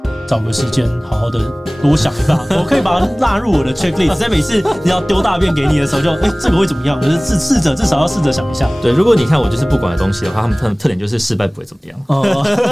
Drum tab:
CC |x---------------|----------------|----------------|----------------|
HH |--x-x-x-x-x-xxx-|x-xxx-x-x-x-x-o-|x-x-x-x-x-x-x-o-|x-x-x-x-x-x-----|
SD |----o-------o-o-|----o-------o---|----o-------o-o-|----o-------o---|
T2 |----------------|----------------|----------------|--------------o-|
FT |----------------|----------------|----------------|---------------o|
BD |o-----o-o-o---o-|o-----o-o-o---o-|o-----o-o-o---o-|o-----o-o-o-----|

CC |x---------------|
HH |--x-x-x-x-x-x-o-|
SD |----o-------o-o-|
T2 |----------------|
FT |----------------|
BD |o-----o-o-o---o-|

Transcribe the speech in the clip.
找个时间好好的。多想一下， 我可以把它纳入我的 checklist。在每次你要丢大便给你的时候就，就、欸、哎，这个会怎么样？试试着，至少要试着想一下。对，如果你看我就是不管的东西的话，他们特特点就是失败不会怎么样，哦，